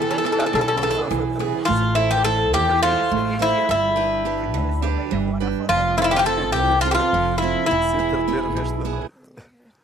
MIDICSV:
0, 0, Header, 1, 5, 480
1, 0, Start_track
1, 0, Key_signature, 0, "minor"
1, 0, Tempo, 573614
1, 1407, Time_signature, 7, 3, 24, 8
1, 7605, End_track
2, 0, Start_track
2, 0, Title_t, "Bouzouki"
2, 0, Program_c, 0, 25
2, 14, Note_on_c, 0, 69, 47
2, 78, Note_off_c, 0, 69, 0
2, 88, Note_on_c, 0, 69, 57
2, 141, Note_off_c, 0, 69, 0
2, 151, Note_on_c, 0, 69, 51
2, 210, Note_off_c, 0, 69, 0
2, 220, Note_on_c, 0, 69, 52
2, 261, Note_off_c, 0, 69, 0
2, 271, Note_on_c, 0, 69, 46
2, 322, Note_off_c, 0, 69, 0
2, 332, Note_on_c, 0, 69, 54
2, 378, Note_off_c, 0, 69, 0
2, 388, Note_on_c, 0, 69, 45
2, 451, Note_off_c, 0, 69, 0
2, 461, Note_on_c, 0, 69, 54
2, 502, Note_off_c, 0, 69, 0
2, 512, Note_on_c, 0, 69, 46
2, 559, Note_off_c, 0, 69, 0
2, 569, Note_on_c, 0, 69, 58
2, 638, Note_off_c, 0, 69, 0
2, 648, Note_on_c, 0, 69, 50
2, 685, Note_off_c, 0, 69, 0
2, 695, Note_on_c, 0, 69, 57
2, 748, Note_off_c, 0, 69, 0
2, 758, Note_on_c, 0, 69, 56
2, 830, Note_off_c, 0, 69, 0
2, 1383, Note_on_c, 0, 65, 77
2, 1618, Note_off_c, 0, 65, 0
2, 1632, Note_on_c, 0, 64, 75
2, 1751, Note_off_c, 0, 64, 0
2, 1762, Note_on_c, 0, 67, 84
2, 1874, Note_off_c, 0, 67, 0
2, 1878, Note_on_c, 0, 69, 86
2, 2120, Note_off_c, 0, 69, 0
2, 2124, Note_on_c, 0, 67, 84
2, 2349, Note_off_c, 0, 67, 0
2, 2364, Note_on_c, 0, 65, 83
2, 2812, Note_off_c, 0, 65, 0
2, 2863, Note_on_c, 0, 64, 76
2, 3093, Note_off_c, 0, 64, 0
2, 3103, Note_on_c, 0, 64, 71
2, 4022, Note_off_c, 0, 64, 0
2, 4761, Note_on_c, 0, 65, 84
2, 4987, Note_off_c, 0, 65, 0
2, 5002, Note_on_c, 0, 64, 78
2, 5033, Note_off_c, 0, 64, 0
2, 5037, Note_on_c, 0, 65, 66
2, 5056, Note_on_c, 0, 64, 78
2, 5067, Note_off_c, 0, 65, 0
2, 5115, Note_on_c, 0, 67, 85
2, 5124, Note_off_c, 0, 64, 0
2, 5149, Note_off_c, 0, 67, 0
2, 5158, Note_on_c, 0, 65, 77
2, 5181, Note_on_c, 0, 67, 86
2, 5188, Note_off_c, 0, 65, 0
2, 5235, Note_off_c, 0, 67, 0
2, 5239, Note_on_c, 0, 69, 92
2, 5456, Note_off_c, 0, 69, 0
2, 5459, Note_on_c, 0, 67, 86
2, 5696, Note_off_c, 0, 67, 0
2, 5699, Note_on_c, 0, 65, 83
2, 5766, Note_off_c, 0, 65, 0
2, 5784, Note_on_c, 0, 67, 71
2, 5809, Note_off_c, 0, 67, 0
2, 5812, Note_on_c, 0, 65, 76
2, 6165, Note_off_c, 0, 65, 0
2, 6174, Note_on_c, 0, 64, 72
2, 6402, Note_off_c, 0, 64, 0
2, 6412, Note_on_c, 0, 64, 69
2, 7356, Note_off_c, 0, 64, 0
2, 7605, End_track
3, 0, Start_track
3, 0, Title_t, "Steel-string acoustic guitar"
3, 0, Program_c, 1, 25
3, 0, Note_on_c, 1, 52, 68
3, 0, Note_on_c, 1, 59, 49
3, 0, Note_on_c, 1, 64, 37
3, 0, Note_on_c, 1, 68, 43
3, 192, Note_off_c, 1, 52, 0
3, 199, Note_off_c, 1, 64, 0
3, 200, Note_off_c, 1, 59, 0
3, 204, Note_off_c, 1, 68, 0
3, 208, Note_on_c, 1, 59, 50
3, 214, Note_on_c, 1, 64, 41
3, 214, Note_on_c, 1, 68, 50
3, 444, Note_on_c, 1, 47, 60
3, 593, Note_off_c, 1, 59, 0
3, 593, Note_off_c, 1, 64, 0
3, 596, Note_off_c, 1, 68, 0
3, 683, Note_on_c, 1, 59, 47
3, 689, Note_on_c, 1, 64, 39
3, 690, Note_on_c, 1, 68, 49
3, 911, Note_off_c, 1, 47, 0
3, 926, Note_on_c, 1, 52, 64
3, 1069, Note_off_c, 1, 59, 0
3, 1070, Note_off_c, 1, 64, 0
3, 1073, Note_off_c, 1, 68, 0
3, 1166, Note_on_c, 1, 59, 43
3, 1173, Note_on_c, 1, 64, 39
3, 1175, Note_on_c, 1, 68, 50
3, 1360, Note_off_c, 1, 59, 0
3, 1361, Note_off_c, 1, 64, 0
3, 1364, Note_off_c, 1, 68, 0
3, 1392, Note_off_c, 1, 52, 0
3, 1402, Note_on_c, 1, 57, 68
3, 1637, Note_on_c, 1, 64, 46
3, 1643, Note_on_c, 1, 69, 42
3, 1649, Note_on_c, 1, 72, 43
3, 1866, Note_off_c, 1, 64, 0
3, 1870, Note_off_c, 1, 57, 0
3, 1871, Note_off_c, 1, 72, 0
3, 1872, Note_off_c, 1, 69, 0
3, 1876, Note_on_c, 1, 64, 46
3, 1880, Note_on_c, 1, 69, 44
3, 1884, Note_on_c, 1, 72, 48
3, 2120, Note_on_c, 1, 52, 60
3, 2265, Note_off_c, 1, 64, 0
3, 2268, Note_off_c, 1, 69, 0
3, 2268, Note_off_c, 1, 72, 0
3, 2365, Note_on_c, 1, 76, 46
3, 2370, Note_on_c, 1, 69, 43
3, 2378, Note_on_c, 1, 72, 41
3, 2589, Note_off_c, 1, 52, 0
3, 2607, Note_on_c, 1, 57, 61
3, 2750, Note_off_c, 1, 76, 0
3, 2754, Note_off_c, 1, 69, 0
3, 2756, Note_off_c, 1, 72, 0
3, 2838, Note_on_c, 1, 64, 45
3, 2840, Note_on_c, 1, 69, 38
3, 2847, Note_on_c, 1, 72, 45
3, 3033, Note_off_c, 1, 64, 0
3, 3037, Note_off_c, 1, 69, 0
3, 3037, Note_off_c, 1, 72, 0
3, 3073, Note_off_c, 1, 57, 0
3, 3087, Note_on_c, 1, 55, 70
3, 3312, Note_on_c, 1, 62, 45
3, 3317, Note_on_c, 1, 67, 42
3, 3323, Note_on_c, 1, 71, 50
3, 3548, Note_off_c, 1, 62, 0
3, 3548, Note_off_c, 1, 67, 0
3, 3553, Note_off_c, 1, 55, 0
3, 3557, Note_off_c, 1, 71, 0
3, 3557, Note_on_c, 1, 62, 44
3, 3561, Note_on_c, 1, 67, 41
3, 3567, Note_on_c, 1, 71, 53
3, 3799, Note_on_c, 1, 50, 65
3, 3946, Note_off_c, 1, 62, 0
3, 3946, Note_off_c, 1, 67, 0
3, 3951, Note_off_c, 1, 71, 0
3, 4037, Note_on_c, 1, 62, 48
3, 4040, Note_on_c, 1, 67, 42
3, 4048, Note_on_c, 1, 71, 49
3, 4269, Note_off_c, 1, 50, 0
3, 4276, Note_on_c, 1, 55, 63
3, 4425, Note_off_c, 1, 62, 0
3, 4427, Note_off_c, 1, 67, 0
3, 4432, Note_off_c, 1, 71, 0
3, 4522, Note_on_c, 1, 71, 51
3, 4526, Note_on_c, 1, 67, 42
3, 4530, Note_on_c, 1, 62, 43
3, 4717, Note_off_c, 1, 62, 0
3, 4717, Note_off_c, 1, 67, 0
3, 4718, Note_off_c, 1, 71, 0
3, 4747, Note_off_c, 1, 55, 0
3, 4763, Note_on_c, 1, 53, 66
3, 4997, Note_on_c, 1, 60, 47
3, 5002, Note_on_c, 1, 65, 41
3, 5004, Note_on_c, 1, 69, 43
3, 5225, Note_off_c, 1, 60, 0
3, 5226, Note_off_c, 1, 65, 0
3, 5231, Note_off_c, 1, 53, 0
3, 5232, Note_off_c, 1, 69, 0
3, 5234, Note_on_c, 1, 60, 43
3, 5240, Note_on_c, 1, 65, 38
3, 5242, Note_on_c, 1, 69, 53
3, 5489, Note_on_c, 1, 48, 60
3, 5624, Note_off_c, 1, 60, 0
3, 5625, Note_off_c, 1, 65, 0
3, 5628, Note_off_c, 1, 69, 0
3, 5732, Note_on_c, 1, 60, 45
3, 5737, Note_on_c, 1, 65, 45
3, 5742, Note_on_c, 1, 69, 54
3, 5954, Note_off_c, 1, 48, 0
3, 5974, Note_on_c, 1, 53, 63
3, 6114, Note_off_c, 1, 60, 0
3, 6118, Note_off_c, 1, 65, 0
3, 6120, Note_off_c, 1, 69, 0
3, 6210, Note_on_c, 1, 60, 44
3, 6214, Note_on_c, 1, 65, 44
3, 6222, Note_on_c, 1, 69, 50
3, 6401, Note_off_c, 1, 60, 0
3, 6405, Note_off_c, 1, 65, 0
3, 6406, Note_off_c, 1, 69, 0
3, 6437, Note_off_c, 1, 53, 0
3, 6452, Note_on_c, 1, 52, 64
3, 6685, Note_on_c, 1, 59, 48
3, 6692, Note_on_c, 1, 64, 40
3, 6697, Note_on_c, 1, 68, 49
3, 6915, Note_off_c, 1, 52, 0
3, 6916, Note_off_c, 1, 59, 0
3, 6919, Note_off_c, 1, 64, 0
3, 6923, Note_off_c, 1, 68, 0
3, 6925, Note_on_c, 1, 59, 43
3, 6933, Note_on_c, 1, 64, 35
3, 6933, Note_on_c, 1, 68, 51
3, 7168, Note_on_c, 1, 47, 58
3, 7311, Note_off_c, 1, 59, 0
3, 7312, Note_off_c, 1, 64, 0
3, 7315, Note_off_c, 1, 68, 0
3, 7404, Note_on_c, 1, 59, 45
3, 7408, Note_on_c, 1, 64, 41
3, 7414, Note_on_c, 1, 68, 44
3, 7605, Note_off_c, 1, 47, 0
3, 7605, Note_off_c, 1, 59, 0
3, 7605, Note_off_c, 1, 64, 0
3, 7605, Note_off_c, 1, 68, 0
3, 7605, End_track
4, 0, Start_track
4, 0, Title_t, "Upright bass"
4, 0, Program_c, 2, 32
4, 451, Note_on_c, 2, 35, 93
4, 786, Note_off_c, 2, 35, 0
4, 925, Note_on_c, 2, 35, 78
4, 1262, Note_off_c, 2, 35, 0
4, 1410, Note_on_c, 2, 33, 93
4, 2128, Note_off_c, 2, 33, 0
4, 2128, Note_on_c, 2, 40, 75
4, 2464, Note_off_c, 2, 40, 0
4, 2607, Note_on_c, 2, 33, 81
4, 2943, Note_off_c, 2, 33, 0
4, 3087, Note_on_c, 2, 31, 89
4, 3805, Note_off_c, 2, 31, 0
4, 3805, Note_on_c, 2, 38, 78
4, 4142, Note_off_c, 2, 38, 0
4, 4285, Note_on_c, 2, 31, 80
4, 4622, Note_off_c, 2, 31, 0
4, 4763, Note_on_c, 2, 29, 84
4, 5483, Note_off_c, 2, 29, 0
4, 5483, Note_on_c, 2, 36, 82
4, 5821, Note_off_c, 2, 36, 0
4, 5964, Note_on_c, 2, 29, 80
4, 6302, Note_off_c, 2, 29, 0
4, 6438, Note_on_c, 2, 28, 87
4, 7166, Note_off_c, 2, 28, 0
4, 7166, Note_on_c, 2, 35, 79
4, 7502, Note_off_c, 2, 35, 0
4, 7605, End_track
5, 0, Start_track
5, 0, Title_t, "Darbuka"
5, 95, Note_on_c, 9, 63, 27
5, 178, Note_off_c, 9, 63, 0
5, 209, Note_on_c, 9, 63, 71
5, 292, Note_off_c, 9, 63, 0
5, 332, Note_on_c, 9, 63, 27
5, 416, Note_off_c, 9, 63, 0
5, 450, Note_on_c, 9, 63, 67
5, 534, Note_off_c, 9, 63, 0
5, 575, Note_on_c, 9, 63, 26
5, 659, Note_off_c, 9, 63, 0
5, 693, Note_on_c, 9, 63, 66
5, 776, Note_off_c, 9, 63, 0
5, 812, Note_on_c, 9, 63, 26
5, 896, Note_off_c, 9, 63, 0
5, 932, Note_on_c, 9, 63, 70
5, 1016, Note_off_c, 9, 63, 0
5, 1050, Note_on_c, 9, 63, 25
5, 1134, Note_off_c, 9, 63, 0
5, 1175, Note_on_c, 9, 63, 67
5, 1258, Note_off_c, 9, 63, 0
5, 1296, Note_on_c, 9, 63, 26
5, 1380, Note_off_c, 9, 63, 0
5, 7605, End_track
0, 0, End_of_file